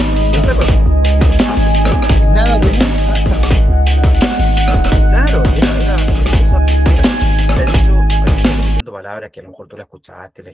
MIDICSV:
0, 0, Header, 1, 4, 480
1, 0, Start_track
1, 0, Tempo, 352941
1, 930, Time_signature, 4, 2, 24, 8
1, 11972, End_track
2, 0, Start_track
2, 0, Title_t, "Ambient pad"
2, 0, Program_c, 0, 92
2, 0, Note_on_c, 0, 56, 70
2, 0, Note_on_c, 0, 63, 92
2, 0, Note_on_c, 0, 75, 76
2, 0, Note_on_c, 0, 80, 83
2, 3570, Note_on_c, 0, 78, 82
2, 3601, Note_off_c, 0, 80, 0
2, 7411, Note_on_c, 0, 80, 79
2, 7439, Note_off_c, 0, 78, 0
2, 11250, Note_on_c, 0, 85, 83
2, 11279, Note_off_c, 0, 80, 0
2, 11972, Note_off_c, 0, 56, 0
2, 11972, Note_off_c, 0, 63, 0
2, 11972, Note_off_c, 0, 75, 0
2, 11972, Note_off_c, 0, 85, 0
2, 11972, End_track
3, 0, Start_track
3, 0, Title_t, "808-style bass"
3, 0, Program_c, 1, 38
3, 0, Note_on_c, 1, 32, 105
3, 693, Note_on_c, 1, 35, 84
3, 714, Note_off_c, 1, 32, 0
3, 916, Note_off_c, 1, 35, 0
3, 931, Note_on_c, 1, 32, 109
3, 1155, Note_off_c, 1, 32, 0
3, 1169, Note_on_c, 1, 37, 95
3, 1877, Note_off_c, 1, 37, 0
3, 2131, Note_on_c, 1, 32, 94
3, 2598, Note_off_c, 1, 32, 0
3, 2849, Note_on_c, 1, 32, 102
3, 4531, Note_on_c, 1, 35, 88
3, 4551, Note_off_c, 1, 32, 0
3, 4755, Note_off_c, 1, 35, 0
3, 4767, Note_on_c, 1, 32, 101
3, 4993, Note_off_c, 1, 32, 0
3, 5007, Note_on_c, 1, 37, 92
3, 5716, Note_off_c, 1, 37, 0
3, 5970, Note_on_c, 1, 32, 92
3, 6438, Note_off_c, 1, 32, 0
3, 6450, Note_on_c, 1, 27, 105
3, 6675, Note_off_c, 1, 27, 0
3, 6688, Note_on_c, 1, 32, 105
3, 8370, Note_on_c, 1, 35, 87
3, 8390, Note_off_c, 1, 32, 0
3, 8595, Note_off_c, 1, 35, 0
3, 8609, Note_on_c, 1, 32, 107
3, 8834, Note_off_c, 1, 32, 0
3, 8850, Note_on_c, 1, 37, 87
3, 9558, Note_off_c, 1, 37, 0
3, 9810, Note_on_c, 1, 32, 90
3, 10278, Note_off_c, 1, 32, 0
3, 10528, Note_on_c, 1, 32, 107
3, 11972, Note_off_c, 1, 32, 0
3, 11972, End_track
4, 0, Start_track
4, 0, Title_t, "Drums"
4, 221, Note_on_c, 9, 46, 57
4, 357, Note_off_c, 9, 46, 0
4, 451, Note_on_c, 9, 42, 77
4, 587, Note_off_c, 9, 42, 0
4, 590, Note_on_c, 9, 46, 53
4, 593, Note_on_c, 9, 36, 63
4, 689, Note_on_c, 9, 37, 36
4, 726, Note_off_c, 9, 46, 0
4, 729, Note_off_c, 9, 36, 0
4, 825, Note_off_c, 9, 37, 0
4, 834, Note_on_c, 9, 46, 84
4, 835, Note_on_c, 9, 37, 71
4, 928, Note_on_c, 9, 42, 82
4, 930, Note_on_c, 9, 36, 125
4, 970, Note_off_c, 9, 46, 0
4, 971, Note_off_c, 9, 37, 0
4, 1064, Note_off_c, 9, 42, 0
4, 1066, Note_off_c, 9, 36, 0
4, 1423, Note_on_c, 9, 42, 73
4, 1559, Note_off_c, 9, 42, 0
4, 1650, Note_on_c, 9, 36, 113
4, 1652, Note_on_c, 9, 46, 56
4, 1656, Note_on_c, 9, 37, 60
4, 1786, Note_off_c, 9, 36, 0
4, 1788, Note_off_c, 9, 46, 0
4, 1792, Note_off_c, 9, 37, 0
4, 1794, Note_on_c, 9, 42, 53
4, 1889, Note_off_c, 9, 42, 0
4, 1889, Note_on_c, 9, 42, 86
4, 1899, Note_on_c, 9, 38, 127
4, 2025, Note_off_c, 9, 42, 0
4, 2035, Note_off_c, 9, 38, 0
4, 2129, Note_on_c, 9, 46, 56
4, 2265, Note_off_c, 9, 46, 0
4, 2373, Note_on_c, 9, 42, 73
4, 2509, Note_off_c, 9, 42, 0
4, 2521, Note_on_c, 9, 37, 77
4, 2609, Note_off_c, 9, 37, 0
4, 2609, Note_on_c, 9, 36, 65
4, 2609, Note_on_c, 9, 37, 39
4, 2745, Note_off_c, 9, 36, 0
4, 2745, Note_off_c, 9, 37, 0
4, 2752, Note_on_c, 9, 37, 69
4, 2845, Note_on_c, 9, 42, 90
4, 2849, Note_on_c, 9, 36, 126
4, 2888, Note_off_c, 9, 37, 0
4, 2981, Note_off_c, 9, 42, 0
4, 2985, Note_off_c, 9, 36, 0
4, 3340, Note_on_c, 9, 42, 79
4, 3476, Note_off_c, 9, 42, 0
4, 3569, Note_on_c, 9, 36, 116
4, 3574, Note_on_c, 9, 46, 57
4, 3582, Note_on_c, 9, 37, 47
4, 3705, Note_off_c, 9, 36, 0
4, 3710, Note_off_c, 9, 46, 0
4, 3715, Note_on_c, 9, 42, 63
4, 3718, Note_off_c, 9, 37, 0
4, 3813, Note_off_c, 9, 42, 0
4, 3813, Note_on_c, 9, 42, 96
4, 3815, Note_on_c, 9, 38, 127
4, 3949, Note_off_c, 9, 42, 0
4, 3951, Note_off_c, 9, 38, 0
4, 4052, Note_on_c, 9, 46, 57
4, 4188, Note_off_c, 9, 46, 0
4, 4285, Note_on_c, 9, 42, 82
4, 4421, Note_off_c, 9, 42, 0
4, 4432, Note_on_c, 9, 36, 63
4, 4441, Note_on_c, 9, 46, 47
4, 4524, Note_on_c, 9, 37, 38
4, 4568, Note_off_c, 9, 36, 0
4, 4577, Note_off_c, 9, 46, 0
4, 4660, Note_off_c, 9, 37, 0
4, 4664, Note_on_c, 9, 46, 80
4, 4669, Note_on_c, 9, 37, 59
4, 4768, Note_on_c, 9, 36, 123
4, 4774, Note_on_c, 9, 42, 96
4, 4800, Note_off_c, 9, 46, 0
4, 4805, Note_off_c, 9, 37, 0
4, 4904, Note_off_c, 9, 36, 0
4, 4910, Note_off_c, 9, 42, 0
4, 5257, Note_on_c, 9, 42, 79
4, 5393, Note_off_c, 9, 42, 0
4, 5488, Note_on_c, 9, 36, 113
4, 5495, Note_on_c, 9, 37, 49
4, 5497, Note_on_c, 9, 46, 53
4, 5624, Note_off_c, 9, 36, 0
4, 5631, Note_off_c, 9, 37, 0
4, 5633, Note_off_c, 9, 46, 0
4, 5635, Note_on_c, 9, 42, 53
4, 5722, Note_off_c, 9, 42, 0
4, 5722, Note_on_c, 9, 42, 97
4, 5739, Note_on_c, 9, 38, 119
4, 5858, Note_off_c, 9, 42, 0
4, 5875, Note_off_c, 9, 38, 0
4, 5976, Note_on_c, 9, 46, 51
4, 6112, Note_off_c, 9, 46, 0
4, 6213, Note_on_c, 9, 42, 82
4, 6349, Note_off_c, 9, 42, 0
4, 6362, Note_on_c, 9, 37, 75
4, 6448, Note_off_c, 9, 37, 0
4, 6448, Note_on_c, 9, 36, 63
4, 6448, Note_on_c, 9, 37, 34
4, 6584, Note_off_c, 9, 36, 0
4, 6584, Note_off_c, 9, 37, 0
4, 6584, Note_on_c, 9, 42, 53
4, 6592, Note_on_c, 9, 37, 65
4, 6684, Note_off_c, 9, 42, 0
4, 6684, Note_on_c, 9, 42, 79
4, 6689, Note_on_c, 9, 36, 125
4, 6728, Note_off_c, 9, 37, 0
4, 6820, Note_off_c, 9, 42, 0
4, 6825, Note_off_c, 9, 36, 0
4, 7168, Note_on_c, 9, 42, 70
4, 7304, Note_off_c, 9, 42, 0
4, 7408, Note_on_c, 9, 37, 47
4, 7409, Note_on_c, 9, 36, 109
4, 7409, Note_on_c, 9, 46, 51
4, 7544, Note_off_c, 9, 37, 0
4, 7545, Note_off_c, 9, 36, 0
4, 7545, Note_off_c, 9, 46, 0
4, 7563, Note_on_c, 9, 42, 52
4, 7645, Note_on_c, 9, 38, 117
4, 7651, Note_off_c, 9, 42, 0
4, 7651, Note_on_c, 9, 42, 95
4, 7781, Note_off_c, 9, 38, 0
4, 7787, Note_off_c, 9, 42, 0
4, 7892, Note_on_c, 9, 46, 56
4, 8028, Note_off_c, 9, 46, 0
4, 8131, Note_on_c, 9, 42, 66
4, 8267, Note_off_c, 9, 42, 0
4, 8267, Note_on_c, 9, 46, 51
4, 8272, Note_on_c, 9, 36, 62
4, 8369, Note_on_c, 9, 37, 36
4, 8403, Note_off_c, 9, 46, 0
4, 8408, Note_off_c, 9, 36, 0
4, 8505, Note_off_c, 9, 37, 0
4, 8513, Note_on_c, 9, 37, 58
4, 8519, Note_on_c, 9, 46, 84
4, 8609, Note_on_c, 9, 36, 121
4, 8611, Note_on_c, 9, 42, 88
4, 8649, Note_off_c, 9, 37, 0
4, 8655, Note_off_c, 9, 46, 0
4, 8745, Note_off_c, 9, 36, 0
4, 8747, Note_off_c, 9, 42, 0
4, 9081, Note_on_c, 9, 42, 74
4, 9217, Note_off_c, 9, 42, 0
4, 9327, Note_on_c, 9, 37, 53
4, 9329, Note_on_c, 9, 36, 106
4, 9329, Note_on_c, 9, 46, 59
4, 9463, Note_off_c, 9, 37, 0
4, 9465, Note_off_c, 9, 36, 0
4, 9465, Note_off_c, 9, 46, 0
4, 9468, Note_on_c, 9, 42, 50
4, 9565, Note_off_c, 9, 42, 0
4, 9565, Note_on_c, 9, 42, 81
4, 9577, Note_on_c, 9, 38, 127
4, 9701, Note_off_c, 9, 42, 0
4, 9713, Note_off_c, 9, 38, 0
4, 9808, Note_on_c, 9, 46, 59
4, 9944, Note_off_c, 9, 46, 0
4, 10042, Note_on_c, 9, 42, 73
4, 10178, Note_off_c, 9, 42, 0
4, 10188, Note_on_c, 9, 37, 75
4, 10286, Note_off_c, 9, 37, 0
4, 10286, Note_on_c, 9, 37, 39
4, 10288, Note_on_c, 9, 36, 58
4, 10422, Note_off_c, 9, 37, 0
4, 10424, Note_off_c, 9, 36, 0
4, 10433, Note_on_c, 9, 37, 66
4, 10528, Note_on_c, 9, 36, 115
4, 10530, Note_on_c, 9, 42, 86
4, 10569, Note_off_c, 9, 37, 0
4, 10664, Note_off_c, 9, 36, 0
4, 10666, Note_off_c, 9, 42, 0
4, 11014, Note_on_c, 9, 42, 76
4, 11150, Note_off_c, 9, 42, 0
4, 11248, Note_on_c, 9, 36, 104
4, 11253, Note_on_c, 9, 37, 53
4, 11260, Note_on_c, 9, 46, 53
4, 11384, Note_off_c, 9, 36, 0
4, 11389, Note_off_c, 9, 37, 0
4, 11396, Note_off_c, 9, 46, 0
4, 11397, Note_on_c, 9, 42, 54
4, 11485, Note_on_c, 9, 38, 113
4, 11490, Note_off_c, 9, 42, 0
4, 11490, Note_on_c, 9, 42, 79
4, 11621, Note_off_c, 9, 38, 0
4, 11626, Note_off_c, 9, 42, 0
4, 11728, Note_on_c, 9, 46, 55
4, 11864, Note_off_c, 9, 46, 0
4, 11972, End_track
0, 0, End_of_file